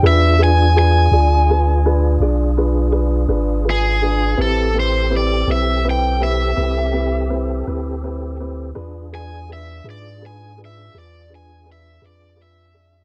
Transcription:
<<
  \new Staff \with { instrumentName = "Overdriven electric guitar" } { \time 12/8 \key e \phrygian \tempo 4. = 55 e''8 gis''8 gis''2. r4 gis'4 | a'8 c''8 d''8 e''8 g''8 e''2. r8 | r8 gis''8 e''8 d''8 gis''8 e''8 d''8 gis''8 e''8 d''8 e''4 | }
  \new Staff \with { instrumentName = "Upright piano" } { \time 12/8 \key e \phrygian <d' f' gis' b'>8 <d' f' gis' b'>8 <d' f' gis' b'>8 <d' f' gis' d''>8 <d' f' gis' b'>8 <d' f' gis' b'>8 <d' f' gis' d''>8 <d' f' gis' b'>8 <d' f' gis' b'>8 <d' f' gis' b'>8 <d' f' gis' b'>8 <d' f' gis' b'>8 | <c' e' g' b'>8 <c' e' g' b'>8 <c' e' g' b'>8 <c' e' g' b'>8 <c' e' g' b'>8 <c' e' g' b'>8 <c' e' g' b'>8 <c' e' g' b'>8 <c' e' g' b'>8 <c' e' g' b'>8 <c' e' g' b'>8 <c' e' g' b'>8 | <d' f' gis' b'>8 <d' f' gis' b'>8 <d' f' gis' b'>8 <d' f' gis' b'>8 <d' f' gis' b'>8 <d' f' gis' b'>8 <d' f' gis' b'>8 <d' f' gis' b'>8 <d' f' gis' b'>8 <d' f' gis' b'>8 <d' f' gis' b'>8 <d' f' gis' d''>8 | }
  \new Staff \with { instrumentName = "Tonewheel organ" } { \time 12/8 \key e \phrygian <d' f' gis'>1. | <c' g' a'>1. | <d' f' gis'>1. | }
  \new Staff \with { instrumentName = "Sub bass" } { \clef bass \time 12/8 \key e \phrygian e,4. d,4. b,,4. gis,,4. | a,,4. b,,4. c,4. d,4. | e,4. gis,4. e,4. f,4. | }
>>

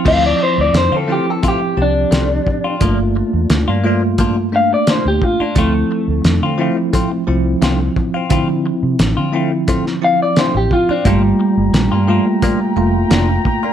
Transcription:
<<
  \new Staff \with { instrumentName = "Horn section" } { \time 4/4 \key d \minor \tempo 4 = 87 r1 | r1 | r1 | r1 |
<g'' bes''>1 | }
  \new Staff \with { instrumentName = "Clean electric guitar" } { \time 4/4 \key d \minor f''16 d''16 c''16 d''16 c''16 a'16 g'16 a'16 g'8 d'4.~ | d'4. r4 f''16 d''16 c''16 g'16 f'16 d'16 | a2. r4 | r2 r8 f''16 d''16 c''16 g'16 f'16 d'16 |
g2. r4 | }
  \new Staff \with { instrumentName = "Clean electric guitar" } { \time 4/4 \key d \minor <a c' f'>16 r4 <c' f'>16 <a c' f'>16 r16 <a c' f'>16 r8. <a c' f'>16 r8 <c' f'>16 | <f bes d' f'>16 r4 <bes d' f'>16 <f bes d' f'>16 r16 <f bes d' f'>16 r8. <f bes d' f'>16 r8 <bes d' f'>16 | <a c' f'>16 r4 <c' f'>16 <a c' f'>16 r16 <a c' f'>16 r8. <a c' f'>16 r8 <c' f'>16 | <a c' f'>16 r4 <c' f'>16 <a c' f'>16 r16 <a c' f'>16 r8. <a c' f'>16 r8 <c' f'>16 |
<f bes d' f'>16 r4 <bes d' f'>16 <f bes d' f'>16 r16 <f bes d' f'>16 r8. <f bes d' f'>16 r8 <bes d' f'>16 | }
  \new Staff \with { instrumentName = "Tine electric piano" } { \time 4/4 \key d \minor <f c' e'>4. <f c' e'>4 <f c' g'>4. | <a bes f'>4. <a bes f'>4 <a bes d'>4. | <f c' e'>4. <f c' e'>4 <f c' e'>4. | <f c' e'>4. <f c' e'>4 <f c' e'>4. |
<a bes f'>4. <a bes f'>4 <a bes f'>4. | }
  \new Staff \with { instrumentName = "Fingered electric bass" } { \clef bass \time 4/4 \key d \minor d,8 r16 d,16 f,16 d8 r8. c,8 c,8 r8 | g,,8. e,16 d,16 g,2 d,16 r8 | d,8 r16 d,16 f,16 d8 r8. c,8 c,8 r8 | d8. c16 a,,16 d2 a,,16 r8 |
g,,8 r16 g,,16 bes,,16 g,8 r8. f,,8 f,,8 r8 | }
  \new DrumStaff \with { instrumentName = "Drums" } \drummode { \time 4/4 <cymc bd>4 <hh sn>4 <hh bd>4 <hh sn>8 bd8 | <hh bd>4 <hh sn>4 <hh bd>4 <hh sn>8 bd8 | <hh bd>4 <hh sn>4 <hh bd>4 <hh sn>8 bd8 | <hh bd>4 <hh sn>4 <hh bd>16 sn8. <hh sn>8 bd8 |
<hh bd>4 <hh sn>4 <hh bd>4 <hh sn>8 bd8 | }
>>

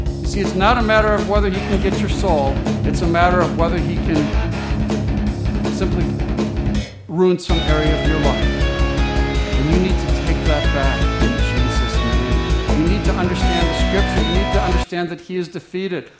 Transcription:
<<
  \new Staff \with { instrumentName = "Lead electric guitar" } { \time 4/4 \key cis \minor \tempo 4 = 162 r1 | r1 | r1 | r1 |
r1 | fis''8 e''4 cis''8 e''8 d''8 cis''4 | gis'2 r2 | e''8 cis''4 a'8 cis''8 b'8 a'4 |
fis'2 r2 | fis''8 e''4 d''8 fis''8 e''8 r4 | }
  \new Staff \with { instrumentName = "Distorted electric guitar" } { \clef bass \time 4/4 \key cis \minor r1 | <cis, gis, cis>8 <cis, gis,>16 <cis, gis,>16 <cis, gis,>8 <cis, gis,>16 <cis, gis,>16 <cis, gis,>8 <cis, gis,>16 <cis, gis,>16 <cis, gis,>8 <cis, gis,>16 <cis, gis,>16 | <cis, gis,>8 <cis, gis,>16 <cis, gis,>16 <cis, gis,>8 <cis, gis,>16 <cis, gis,>16 <cis, gis,>8 <cis, gis,>16 <cis, gis,>16 <gis, dis gis>8 <a, e a>16 <a, e>16 | <cis, gis, cis>8 <cis, gis,>16 <cis, gis,>16 <cis, gis,>8 <cis, gis,>16 <cis, gis,>16 <cis, gis,>8 <cis, gis,>16 <cis, gis,>16 <cis, gis,>8 <cis, gis,>16 <cis, gis,>16 |
<cis, gis,>8 <cis, gis,>16 <cis, gis,>16 <cis, gis,>8 <cis, gis,>16 <cis, gis,>16 r2 | <cis, gis, cis>8 <cis, gis, cis>8 <cis, gis, cis>8 <cis, gis, cis>8 <cis, gis, cis>8 <cis, gis, cis>8 <cis, gis, cis>8 <cis, gis, cis>8 | <cis, gis, cis>8 <cis, gis, cis>8 <cis, gis, cis>8 <cis, gis, cis>8 <cis, gis, cis>8 <cis, gis, cis>8 <cis, gis, cis>8 <cis, gis, cis>8 | <a, e a>8 <a, e a>8 <a, e a>8 <a, e a>8 <a, e a>8 <a, e a>8 <a, e a>8 <a, e a>8 |
<a, e a>8 <a, e a>8 <a, e a>8 <a, e a>8 <a, e a>8 <a, e a>8 <a, e a>8 <b, fis b>8 | <b, fis b>8 <b, fis b>8 <b, fis b>8 <b, fis b>8 <b, fis b>8 <b, fis b>8 <b, fis b>8 <b, fis b>8 | }
  \new Staff \with { instrumentName = "Distorted electric guitar" } { \clef bass \time 4/4 \key cis \minor r1 | <cis, gis, cis>8 <cis, gis,>16 <cis, gis,>16 <cis, gis,>8 <cis, gis,>16 <cis, gis,>16 <cis, gis,>8 <cis, gis,>16 <cis, gis,>16 <cis, gis,>8 <cis, gis,>16 <cis, gis,>16 | <cis, gis,>8 <cis, gis,>16 <cis, gis,>16 <cis, gis,>8 <cis, gis,>16 <cis, gis,>16 <cis, gis,>8 <cis, gis,>16 <cis, gis,>16 <gis, dis gis>8 <a, e a>16 <a, e>16 | <cis, gis, cis>8 <cis, gis,>16 <cis, gis,>16 <cis, gis,>8 <cis, gis,>16 <cis, gis,>16 <cis, gis,>8 <cis, gis,>16 <cis, gis,>16 <cis, gis,>8 <cis, gis,>16 <cis, gis,>16 |
<cis, gis,>8 <cis, gis,>16 <cis, gis,>16 <cis, gis,>8 <cis, gis,>16 <cis, gis,>16 r2 | r1 | r1 | r1 |
r1 | <b, fis b>8 <b, fis b>8 <b, fis b>8 <b, fis b>8 <b, fis b>8 <b, fis b>8 <b, fis b>8 <b, fis b>8 | }
  \new Staff \with { instrumentName = "Tine electric piano" } { \clef bass \time 4/4 \key cis \minor cis,8 cis,8 cis,8 cis,8 cis,8 cis,8 fis,,8 e,,8 | cis,4 cis,8 cis,8 cis,8 cis,8 cis,8 cis,8 | cis,8 cis,8 cis,8 cis,8 cis,8 cis,8 gis,,8 a,,8 | cis,4 cis,8 cis,8 cis,8 cis,8 cis,8 cis,8 |
cis,8 cis,8 cis,8 cis,8 r2 | cis,8 cis,8 cis,8 cis,8 cis,8 cis,8 cis,8 cis,8 | cis,8 cis,8 gis,,8 cis,8 cis,8 cis,8 cis,8 cis,8 | a,,8 a,,8 a,,8 a,,8 a,,8 a,,8 a,,8 a,8 |
a,,8 a,,8 e,8 a,,8 a,,8 a,,8 a,,8 b,,8 | b,,8 b,,8 b,,8 b,,8 b,,8 b,,8 b,,8 b,8 | }
  \new DrumStaff \with { instrumentName = "Drums" } \drummode { \time 4/4 <hho bd>8 bd16 bd16 <hho sn>8 bd16 bd16 <hho bd>8 bd16 bd16 <hho sn>8 bd8 | hho8 bd16 bd16 <hho sn>8 bd16 bd16 <hho bd>8 bd16 bd16 <hho sn>8 bd16 bd16 | <hho bd>8 bd16 bd16 <hho sn>8 bd16 bd16 <hho bd>8 bd16 bd16 <hho sn>8 bd8 | hho8 bd16 bd16 <hho sn>8 bd16 bd16 <hho bd>8 bd16 bd16 <hho sn>8 bd16 bd16 |
<hho bd>8 bd16 bd16 <hho sn>8 bd16 bd16 <cymc bd>4 r4 | <bd cymr>8 <bd cymr>8 <bd cymr>8 <bd cymr>8 <bd cymr sn>8 <bd cymr>8 <bd cymr>8 <bd cymr>8 | <bd cymr>8 <bd cymr>8 <bd cymr>8 <bd cymr>8 <bd cymr sn>8 <bd cymr>8 <bd cymr>8 <bd cymr>8 | <bd cymr>8 <bd cymr>8 <bd cymr>8 <bd cymr>8 <bd cymr sn>8 <bd cymr>8 <bd cymr>8 <bd cymr>8 |
<bd cymr>8 <bd cymr>8 <bd cymr>8 <bd cymr>8 <bd cymr sn>8 <bd cymr>8 <bd sn>8 tomfh8 | <cymc bd>8 <bd cymr>8 <bd cymr>8 <bd cymr>8 <bd cymr sn>8 <bd cymr>8 <bd cymr>8 <bd cymr>8 | }
>>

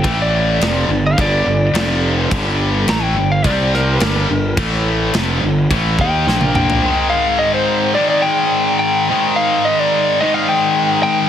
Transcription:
<<
  \new Staff \with { instrumentName = "Lead electric guitar" } { \time 4/4 \key aes \lydian \tempo 4 = 106 g''16 d''4. f''16 d''2 | r4 bes''16 g''8 f''16 d''8 bes'4. | r2 r8 g''4 g''8~ | g''8 f''8 ees''16 c''8. d''16 d''16 g''4 g''8~ |
g''8 f''8 ees''16 d''8. ees''16 f''16 g''4 g''8 | }
  \new Staff \with { instrumentName = "Distorted electric guitar" } { \clef bass \time 4/4 \key aes \lydian <a, e a>4 <f, c f>8 <g, d>8 <g, d g>8 <g, d>8 <f, c f>4 | <g, d g>4 <a, e a>8 <g, d>8 <c g c'>4 <g, d g>8 <g, d>8 | <a, e a>4 <f, c f>8 <g, d>8 <a, e a>8 <ees bes ees'>8 <bes, f bes>4 | <aes, ees aes>2 <aes, ees aes>2 |
<aes, ees aes>2 <aes, ees aes>2 | }
  \new Staff \with { instrumentName = "Fingered electric bass" } { \clef bass \time 4/4 \key aes \lydian a,,4 f,,8 g,,8 g,,8 g,,8 f,,4 | g,,4 a,,8 g,,8 c,4 g,,8 g,,8 | a,,4 f,,8 g,,8 a,,8 ees,8 bes,,4 | r1 |
r1 | }
  \new DrumStaff \with { instrumentName = "Drums" } \drummode { \time 4/4 <cymc bd>4 <cymc sn>4 <cymc bd>4 <cymc sn>4 | <cymc bd>4 <cymc sn>4 <cymc bd>8 sn8 <cymc sn>4 | <cymc bd>4 <cymc sn>4 <cymc bd>8 bd8 sn16 tommh16 toml16 tomfh16 | r4 r4 r4 r4 |
r4 r4 r4 r4 | }
>>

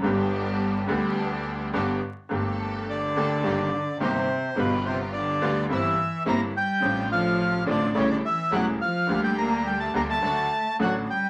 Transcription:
<<
  \new Staff \with { instrumentName = "Bandoneon" } { \time 4/4 \key g \major \tempo 4 = 106 r1 | \key g \minor r4 d''2 c''4 | b'8 c''8 d''4 e''4 bes''8 g''8~ | g''8 f''4 d''8 cis''16 d''16 e''8 fis''8 f''8~ |
f''16 g''16 bes''8 g''16 a''16 bes''16 a''4~ a''16 fis''8 g''8 | }
  \new Staff \with { instrumentName = "String section" } { \time 4/4 \key g \major <b d' g'>4. <b d' g'>4. <b d' g'>8 r8 | \key g \minor <g' a'>4. <bes g' a'>8 <bes ees' g'>8 r8 <bes ees' g'>8 r8 | <b f' g'>4. <b f' g'>8 <bes c' e'>8 r8 <bes c' e'>8 r8 | <a d' f'>4. <a d' f'>8 <a cis' g'>8 r8 <a cis' g'>8 r8 |
<bes d' g'>4. <bes d' g'>8 <a d' fis'>8 r8 <a d' fis'>8 r8 | }
  \new Staff \with { instrumentName = "Upright piano" } { \clef bass \time 4/4 \key g \major <g,, g, d g b g'>4. <d, d g b g'>4. <g,, g, d g b g'>8 r8 | \key g \minor <g,, g, d a bes g'>4. <d, d a bes g'>8 <g,, g, ees g bes g'>8 r8 <g,, g, ees g bes g'>8 r8 | <g,, g, d g b f'>4. <d, d g b f'>8 <g,, g, c g bes e'>8 r8 <g,, g, c g bes e'>8 r8 | <a,, a, c f a d'>4. <a,, a, c f a d'>8 <a,, a, cis g a e'>8 r8 <e,, e, cis g a e'>8 r8 |
<d, d g bes g'>4. <d, d g bes g'>8 <d, d fis a fis'>8 r8 <a,, a, d fis a fis'>8 r8 | }
  \new Staff \with { instrumentName = "Cello" } { \clef bass \time 4/4 \key g \major g2. r4 | \key g \minor r4 d2 c4 | b,8 c8 d4 e4 bes8 g8~ | g8 f4 d8 cis16 d16 e8 fis8 f8~ |
f16 g16 bes8 g16 a16 bes16 a4~ a16 fis8 g8 | }
  \new Staff \with { instrumentName = "Upright bass" } { \clef bass \time 4/4 \key g \major g,,4. d,4. g,,8 r8 | \key g \minor g,,4. d,8 g,,8 r8 g,,8 r8 | g,,4. d,8 g,,8 r8 g,,8 r8 | a,,4. a,,8 a,,8 r8 e,,8 r8 |
d,4. d,8 d,8 r8 a,,8 r8 | }
>>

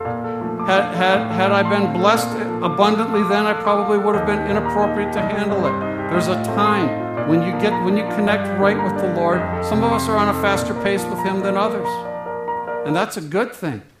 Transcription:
<<
  \new Staff \with { instrumentName = "Grand piano" } { \time 6/8 \key bes \lydian \tempo 4. = 57 f''16 a'16 f16 d'''16 f''16 a'16 f''16 a'8 c'''16 f''16 a'16 | f''16 a'16 f16 d'''16 f''16 a'16 d'''16 f''16 a'16 d'''16 f''16 a'16 | \key bes \major ees''16 g'16 bes,16 bes''16 ees''16 g'16 ees''16 g'16 g,16 c'''16 ees''16 g'16 | ees''16 f'16 a16 c'''16 ees''16 f'16 d''16 f'16 f16 bes''16 d''16 f'16 |
d''16 g'16 d16 bes''16 d''16 g'16 ees''16 a'16 c16 c'''16 ees''16 a'16 | d''16 bes'16 f16 bes''16 d''16 bes'16 bes''16 d''16 bes'16 bes''16 d''16 bes'16 | }
  \new Staff \with { instrumentName = "Grand piano" } { \time 6/8 \key bes \lydian bes,8 a8 d'8 a,8 a8 c'8 | bes,4 a4 r4 | \key bes \major ees,8 bes8 ees'8 c,8 c'8 ees'8 | a,8 c'8 ees'8 bes,8 bes8 d'8 |
g,8 bes8 d'8 f,8 c'8 ees'8 | bes,4 bes4 r8 bes'8 | }
>>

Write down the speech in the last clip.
Had, had, had I been blessed abundantly then, I probably would have been inappropriate to handle it. There's a time when you, get, when you connect right with the Lord. Some of us are on a faster pace with Him than others. And that's a good thing.